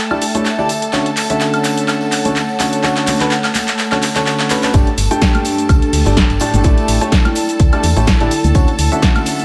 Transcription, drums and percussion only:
0.11 tambourine, high woodblock
0.21 open hi-hat, tambourine, cabasa
0.34 closed hi-hat, tambourine, cabasa
0.45 clap, tambourine, cabasa
0.59 tambourine
0.69 open hi-hat, tambourine, cabasa
0.82 closed hi-hat, tambourine, cabasa
0.92 clap, tambourine, cabasa
1.06 closed hi-hat, tambourine
1.17 clap, open hi-hat, tambourine, cabasa
1.30 closed hi-hat, tambourine, cabasa
1.41 clap, tambourine, cabasa
1.53 closed hi-hat, tambourine, high woodblock
1.64 clap, open hi-hat, tambourine, cabasa
1.77 closed hi-hat, tambourine, cabasa
1.88 clap, tambourine, cabasa, high woodblock
2.01 tambourine
2.12 clap, open hi-hat, tambourine, cabasa
2.25 closed hi-hat, tambourine, high conga, cabasa
2.36 clap, tambourine, cabasa
2.49 tambourine
2.60 clap, open hi-hat, tambourine, cabasa
2.73 closed hi-hat, tambourine, cabasa
2.84 clap, tambourine, cabasa
2.96 clap, closed hi-hat, tambourine
3.07 clap, open hi-hat, tambourine, high conga, cabasa
3.20 clap, closed hi-hat, tambourine, cabasa
3.30 clap, tambourine, cabasa
3.44 clap, closed hi-hat, tambourine, high woodblock
3.54 clap, open hi-hat, tambourine, high conga, cabasa
3.68 clap, closed hi-hat, tambourine, cabasa
3.79 clap, tambourine, cabasa
3.91 clap, closed hi-hat, tambourine, high woodblock
4.03 clap, open hi-hat, tambourine, cabasa
4.15 clap, closed hi-hat, tambourine, cabasa
4.26 clap, tambourine, cabasa
4.39 clap, closed hi-hat, tambourine
4.50 clap, open hi-hat, tambourine, cabasa
4.62 clap, closed hi-hat, tambourine, cabasa
4.73 kick, closed hi-hat, tambourine, cabasa
4.87 closed hi-hat, tambourine
4.98 closed hi-hat, open hi-hat, tambourine, cabasa
5.11 closed hi-hat, tambourine, cabasa
5.21 kick, snare, closed hi-hat, tambourine, cabasa
5.35 closed hi-hat, tambourine, high conga, high woodblock
5.45 snare, closed hi-hat, open hi-hat, tambourine, cabasa
5.58 closed hi-hat, tambourine, cabasa
5.69 kick, closed hi-hat, tambourine, cabasa, high woodblock
5.82 closed hi-hat, tambourine
5.92 open hi-hat, tambourine, high conga, cabasa
6.05 snare, closed hi-hat, tambourine, cabasa
6.17 kick, snare, closed hi-hat, tambourine, cabasa
6.30 closed hi-hat, tambourine
6.40 closed hi-hat, open hi-hat, tambourine, cabasa
6.53 closed hi-hat, tambourine, high conga, cabasa
6.64 kick, closed hi-hat, tambourine, cabasa
6.77 closed hi-hat, tambourine
6.88 closed hi-hat, open hi-hat, tambourine, cabasa
7.00 closed hi-hat, tambourine, cabasa
7.12 kick, snare, closed hi-hat, tambourine, cabasa
7.25 closed hi-hat, tambourine, high conga, high woodblock
7.35 closed hi-hat, open hi-hat, tambourine, cabasa
7.49 closed hi-hat, tambourine, cabasa
7.59 kick, closed hi-hat, tambourine, cabasa
7.72 closed hi-hat, tambourine, high woodblock
7.83 closed hi-hat, open hi-hat, tambourine, high conga, cabasa
7.96 closed hi-hat, tambourine, cabasa
8.07 kick, snare, closed hi-hat, tambourine, cabasa
8.20 closed hi-hat, tambourine
8.31 closed hi-hat, open hi-hat, tambourine, cabasa
8.44 closed hi-hat, tambourine, high conga, cabasa
8.55 kick, closed hi-hat, tambourine, cabasa
8.67 closed hi-hat, tambourine
8.79 closed hi-hat, open hi-hat, tambourine, cabasa
8.92 closed hi-hat, tambourine, cabasa
9.02 kick, snare, closed hi-hat, tambourine, cabasa
9.16 closed hi-hat, tambourine, high conga, high woodblock
9.26 snare, closed hi-hat, open hi-hat, tambourine, cabasa
9.39 closed hi-hat, tambourine, cabasa

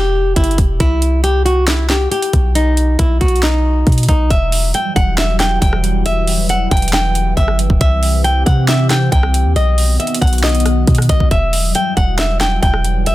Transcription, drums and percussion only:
0.36 kick, closed hi-hat
0.44 closed hi-hat
0.51 closed hi-hat
0.58 kick, closed hi-hat
0.80 kick, closed hi-hat
1.02 closed hi-hat
1.24 closed hi-hat
1.46 closed hi-hat
1.68 snare, clap, closed hi-hat
1.90 snare, clap
2.12 closed hi-hat
2.22 closed hi-hat
2.33 kick, closed hi-hat
2.55 closed hi-hat
2.77 closed hi-hat
2.99 kick, closed hi-hat
3.21 kick, closed hi-hat
3.28 closed hi-hat
3.36 closed hi-hat
3.43 snare, clap, closed hi-hat
3.87 kick, closed hi-hat
3.92 closed hi-hat
3.98 closed hi-hat
4.03 closed hi-hat
4.09 kick, closed hi-hat
4.30 kick, closed hi-hat
4.52 open hi-hat
4.74 closed hi-hat
4.96 kick, closed hi-hat
5.18 snare, clap, closed hi-hat
5.40 snare, clap, closed hi-hat
5.62 kick, closed hi-hat
5.73 cross-stick
5.84 closed hi-hat
6.06 closed hi-hat
6.28 open hi-hat
6.49 closed hi-hat
6.71 kick, closed hi-hat
6.77 closed hi-hat
6.82 closed hi-hat
6.88 closed hi-hat
6.93 snare, clap, closed hi-hat
7.15 closed hi-hat
7.37 kick, closed hi-hat
7.48 cross-stick
7.59 closed hi-hat
7.70 kick
7.81 kick, closed hi-hat
8.03 open hi-hat
8.24 closed hi-hat
8.47 kick, closed hi-hat
8.68 snare, clap, closed hi-hat
8.90 snare, clap, closed hi-hat
9.12 kick, closed hi-hat
9.23 cross-stick
9.34 closed hi-hat
9.56 closed hi-hat
9.78 open hi-hat
10.00 closed hi-hat
10.07 closed hi-hat
10.14 closed hi-hat
10.22 kick, closed hi-hat
10.27 closed hi-hat
10.33 closed hi-hat
10.38 closed hi-hat
10.44 snare, clap, closed hi-hat
10.49 closed hi-hat
10.55 closed hi-hat
10.60 closed hi-hat
10.66 cross-stick, closed hi-hat
10.87 kick, closed hi-hat
10.95 cross-stick, closed hi-hat
11.02 closed hi-hat
11.09 kick, closed hi-hat
11.20 kick
11.31 kick, closed hi-hat
11.53 open hi-hat
11.75 closed hi-hat
11.97 kick, closed hi-hat
12.19 snare, clap, closed hi-hat
12.41 snare, clap, closed hi-hat
12.63 kick, closed hi-hat
12.74 cross-stick
12.85 closed hi-hat
13.06 closed hi-hat

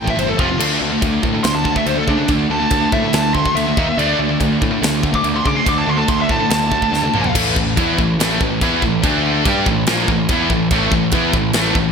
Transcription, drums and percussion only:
0.08 kick
0.19 china
0.39 kick
0.60 crash, china
1.02 kick, china
1.23 kick
1.44 snare, china
1.65 kick
1.76 kick
1.86 china
2.08 kick
2.28 kick, china
2.70 kick, china
2.92 kick
3.13 snare, china
3.35 kick
3.46 kick
3.57 china
3.77 kick
3.99 china
4.41 kick, china
4.62 kick
4.83 snare, china
5.03 kick
5.14 kick
5.24 china
5.46 kick
5.66 kick, china
6.08 kick, china
6.29 kick
6.50 snare, china
6.72 kick
6.82 kick
6.94 snare
7.03 high tom
7.14 mid tom
7.24 floor tom
7.35 kick, crash, china
7.56 kick
7.77 kick, china
7.99 kick
8.20 snare, china
8.41 kick
8.61 kick, china
8.82 kick
9.03 kick, china
9.45 kick, china
9.66 kick
9.87 snare, china
10.08 kick
10.29 kick, china
10.50 kick
10.71 kick, china
10.92 kick
11.12 kick, china
11.33 kick
11.53 snare, china
11.75 kick

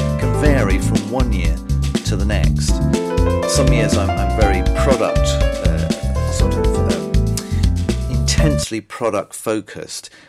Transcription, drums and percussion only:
0.09 closed hi-hat
0.22 closed hi-hat
0.34 closed hi-hat
0.45 kick, closed hi-hat
0.58 closed hi-hat
0.70 kick, closed hi-hat
0.83 closed hi-hat
0.95 snare
1.08 closed hi-hat
1.20 kick, closed hi-hat
1.32 closed hi-hat
1.45 kick, closed hi-hat
1.57 closed hi-hat
1.69 closed hi-hat
1.82 snare, closed hi-hat
1.95 snare
2.07 closed hi-hat
2.20 closed hi-hat
2.32 closed hi-hat
2.44 kick, closed hi-hat
2.56 closed hi-hat
2.68 kick, closed hi-hat
2.81 closed hi-hat
2.93 snare
3.05 closed hi-hat
3.17 kick, closed hi-hat
3.30 closed hi-hat
3.42 closed hi-hat
3.54 snare, closed hi-hat
3.67 kick, closed hi-hat
3.79 closed hi-hat
3.92 snare
4.05 closed hi-hat
4.17 closed hi-hat
4.30 closed hi-hat
4.41 kick, closed hi-hat
4.54 closed hi-hat
4.66 kick, closed hi-hat
4.79 closed hi-hat
4.91 snare
5.03 closed hi-hat
5.16 kick, closed hi-hat
5.28 closed hi-hat
5.41 kick, closed hi-hat
5.52 snare, closed hi-hat
5.65 kick, closed hi-hat
5.77 snare, closed hi-hat
5.90 snare
6.03 closed hi-hat
6.15 open hi-hat
6.27 closed hi-hat
6.39 kick, closed hi-hat
6.51 closed hi-hat
6.64 kick, closed hi-hat
6.77 closed hi-hat
6.90 snare
7.02 closed hi-hat
7.14 kick, closed hi-hat
7.27 closed hi-hat
7.39 closed hi-hat
7.51 closed hi-hat
7.63 kick, closed hi-hat
7.76 snare, closed hi-hat
7.89 snare
8.01 closed hi-hat
8.14 closed hi-hat
8.26 closed hi-hat
8.38 kick, closed hi-hat
8.50 closed hi-hat

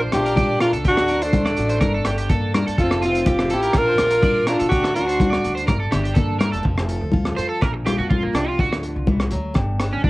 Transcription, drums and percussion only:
0.12 cross-stick, closed hi-hat, high conga
0.26 closed hi-hat
0.36 kick, closed hi-hat, high conga
0.60 cross-stick, closed hi-hat, muted conga
0.73 closed hi-hat
0.84 kick, closed hi-hat, muted conga
0.97 cross-stick
1.08 closed hi-hat, muted conga
1.22 closed hi-hat
1.33 kick, closed hi-hat, high conga
1.46 cross-stick
1.57 closed hi-hat
1.69 closed hi-hat
1.81 kick, cross-stick, closed hi-hat, muted conga, high conga
2.05 cross-stick, closed hi-hat
2.18 closed hi-hat
2.29 kick, closed hi-hat
2.54 cross-stick, closed hi-hat, muted conga, high conga
2.68 closed hi-hat
2.78 kick, closed hi-hat, muted conga
2.91 cross-stick
3.02 closed hi-hat
3.15 closed hi-hat
3.26 kick, closed hi-hat, high conga
3.39 cross-stick
3.50 closed hi-hat
3.63 closed hi-hat
3.73 kick, cross-stick, closed hi-hat, muted conga
3.98 cross-stick, closed hi-hat, high conga
4.10 closed hi-hat
4.22 kick, closed hi-hat, high conga
4.47 cross-stick, closed hi-hat, muted conga
4.60 closed hi-hat
4.72 kick, closed hi-hat, muted conga
4.84 cross-stick
4.96 closed hi-hat, muted conga
5.09 closed hi-hat
5.20 kick, closed hi-hat, high conga
5.33 cross-stick
5.44 closed hi-hat
5.57 closed hi-hat
5.68 kick, cross-stick, closed hi-hat, muted conga, high conga
5.92 cross-stick, closed hi-hat, low conga
6.05 closed hi-hat
6.16 kick, closed hi-hat, low conga
6.40 cross-stick, closed hi-hat, high conga
6.53 closed hi-hat
6.64 kick, muted conga
6.78 cross-stick
6.89 closed hi-hat
7.12 kick, high conga
7.25 cross-stick
7.38 closed hi-hat
7.62 kick, cross-stick, muted conga
7.87 cross-stick, closed hi-hat, high conga
8.11 kick, high conga
8.35 cross-stick, closed hi-hat, muted conga
8.59 kick, muted conga
8.73 cross-stick
8.83 closed hi-hat
9.07 kick, high conga, low conga
9.20 cross-stick
9.31 closed hi-hat
9.55 kick, cross-stick, muted conga
9.80 cross-stick, closed hi-hat, muted conga
10.04 kick, high conga

